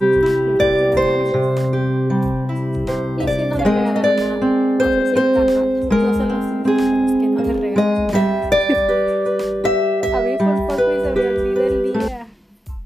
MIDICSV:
0, 0, Header, 1, 2, 480
1, 0, Start_track
1, 0, Tempo, 761421
1, 843, Time_signature, 3, 2, 24, 8
1, 3255, Tempo, 746269
1, 6615, Tempo, 773196
1, 7666, End_track
2, 0, Start_track
2, 0, Title_t, "Steel-string acoustic guitar"
2, 0, Program_c, 0, 25
2, 0, Note_on_c, 0, 48, 77
2, 0, Note_on_c, 0, 55, 60
2, 0, Note_on_c, 0, 60, 46
2, 0, Note_on_c, 0, 67, 80
2, 0, Note_on_c, 0, 72, 43
2, 139, Note_off_c, 0, 60, 0
2, 142, Note_on_c, 0, 64, 47
2, 364, Note_off_c, 0, 48, 0
2, 372, Note_on_c, 0, 48, 56
2, 374, Note_off_c, 0, 72, 0
2, 377, Note_on_c, 0, 74, 100
2, 608, Note_off_c, 0, 74, 0
2, 611, Note_on_c, 0, 72, 91
2, 816, Note_off_c, 0, 48, 0
2, 818, Note_off_c, 0, 64, 0
2, 843, Note_on_c, 0, 48, 69
2, 847, Note_off_c, 0, 67, 0
2, 1090, Note_on_c, 0, 67, 43
2, 1316, Note_off_c, 0, 55, 0
2, 1324, Note_on_c, 0, 55, 59
2, 1570, Note_on_c, 0, 64, 40
2, 1804, Note_off_c, 0, 48, 0
2, 1811, Note_off_c, 0, 72, 0
2, 1811, Note_on_c, 0, 48, 50
2, 1818, Note_on_c, 0, 72, 38
2, 2016, Note_off_c, 0, 72, 0
2, 2018, Note_on_c, 0, 76, 56
2, 2061, Note_off_c, 0, 76, 0
2, 2063, Note_on_c, 0, 74, 73
2, 2259, Note_off_c, 0, 74, 0
2, 2263, Note_on_c, 0, 77, 64
2, 2271, Note_off_c, 0, 48, 0
2, 2273, Note_off_c, 0, 64, 0
2, 2276, Note_off_c, 0, 67, 0
2, 2299, Note_on_c, 0, 56, 75
2, 2301, Note_off_c, 0, 55, 0
2, 2304, Note_off_c, 0, 77, 0
2, 2304, Note_on_c, 0, 60, 50
2, 2307, Note_on_c, 0, 68, 47
2, 2307, Note_on_c, 0, 75, 77
2, 2311, Note_on_c, 0, 70, 46
2, 2487, Note_off_c, 0, 75, 0
2, 2494, Note_on_c, 0, 75, 65
2, 2540, Note_off_c, 0, 75, 0
2, 2545, Note_on_c, 0, 74, 80
2, 2780, Note_off_c, 0, 60, 0
2, 2783, Note_on_c, 0, 60, 57
2, 3022, Note_off_c, 0, 70, 0
2, 3024, Note_on_c, 0, 72, 87
2, 3241, Note_off_c, 0, 60, 0
2, 3249, Note_off_c, 0, 72, 0
2, 3249, Note_on_c, 0, 60, 55
2, 3257, Note_on_c, 0, 72, 90
2, 3498, Note_off_c, 0, 74, 0
2, 3703, Note_off_c, 0, 60, 0
2, 3706, Note_off_c, 0, 56, 0
2, 3710, Note_off_c, 0, 68, 0
2, 3731, Note_on_c, 0, 56, 69
2, 3736, Note_off_c, 0, 72, 0
2, 3742, Note_on_c, 0, 70, 78
2, 3983, Note_on_c, 0, 60, 47
2, 4203, Note_off_c, 0, 60, 0
2, 4211, Note_on_c, 0, 60, 54
2, 4218, Note_off_c, 0, 70, 0
2, 4227, Note_on_c, 0, 68, 75
2, 4680, Note_off_c, 0, 60, 0
2, 4683, Note_on_c, 0, 58, 59
2, 4915, Note_off_c, 0, 56, 0
2, 4920, Note_off_c, 0, 58, 0
2, 4923, Note_on_c, 0, 56, 69
2, 4937, Note_on_c, 0, 75, 86
2, 5161, Note_off_c, 0, 56, 0
2, 5163, Note_on_c, 0, 55, 74
2, 5172, Note_off_c, 0, 75, 0
2, 5174, Note_off_c, 0, 68, 0
2, 5176, Note_on_c, 0, 76, 106
2, 5410, Note_off_c, 0, 76, 0
2, 5412, Note_on_c, 0, 74, 116
2, 5648, Note_on_c, 0, 67, 60
2, 5651, Note_on_c, 0, 71, 43
2, 5886, Note_off_c, 0, 71, 0
2, 5888, Note_on_c, 0, 71, 46
2, 6130, Note_off_c, 0, 67, 0
2, 6133, Note_on_c, 0, 67, 60
2, 6134, Note_off_c, 0, 74, 0
2, 6141, Note_on_c, 0, 76, 101
2, 6377, Note_off_c, 0, 76, 0
2, 6385, Note_on_c, 0, 76, 94
2, 6587, Note_off_c, 0, 71, 0
2, 6618, Note_off_c, 0, 55, 0
2, 6620, Note_on_c, 0, 55, 67
2, 6860, Note_on_c, 0, 71, 51
2, 7090, Note_off_c, 0, 71, 0
2, 7091, Note_off_c, 0, 67, 0
2, 7093, Note_on_c, 0, 67, 56
2, 7097, Note_on_c, 0, 71, 45
2, 7334, Note_off_c, 0, 71, 0
2, 7341, Note_on_c, 0, 71, 48
2, 7577, Note_off_c, 0, 55, 0
2, 7581, Note_on_c, 0, 57, 58
2, 7666, Note_off_c, 0, 57, 0
2, 7666, Note_off_c, 0, 67, 0
2, 7666, Note_off_c, 0, 71, 0
2, 7666, Note_off_c, 0, 76, 0
2, 7666, End_track
0, 0, End_of_file